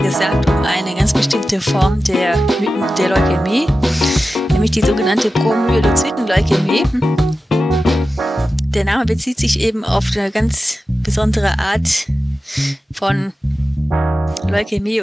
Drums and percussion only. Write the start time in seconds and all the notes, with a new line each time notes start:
0.14 open hi-hat
0.33 closed hi-hat
0.47 kick, closed hi-hat
0.81 closed hi-hat
0.99 kick, closed hi-hat
1.14 snare, closed hi-hat
1.34 closed hi-hat
1.47 closed hi-hat
1.65 snare, closed hi-hat
1.81 kick, closed hi-hat
2.00 closed hi-hat
2.14 closed hi-hat
2.33 snare, closed hi-hat
2.48 snare, closed hi-hat
2.66 closed hi-hat
2.82 open hi-hat
3.00 closed hi-hat
3.15 kick, closed hi-hat
3.35 closed hi-hat
3.48 closed hi-hat
3.67 kick, closed hi-hat
3.82 snare, closed hi-hat
4.02 closed hi-hat
4.16 kick, closed hi-hat
4.34 snare, closed hi-hat
4.49 kick, closed hi-hat
4.68 closed hi-hat
4.82 kick, closed hi-hat
5.01 snare, closed hi-hat
5.16 snare, closed hi-hat
5.34 closed hi-hat
5.50 open hi-hat
5.68 closed hi-hat
5.83 kick, closed hi-hat
6.03 closed hi-hat
6.17 closed hi-hat
6.35 kick, closed hi-hat
6.51 snare, closed hi-hat
6.70 closed hi-hat
6.84 kick, closed hi-hat
7.03 closed hi-hat
7.18 kick, closed hi-hat
7.37 closed hi-hat
7.52 closed hi-hat
7.71 snare, closed hi-hat
7.86 snare, closed hi-hat
8.04 closed hi-hat
8.20 open hi-hat
8.39 closed hi-hat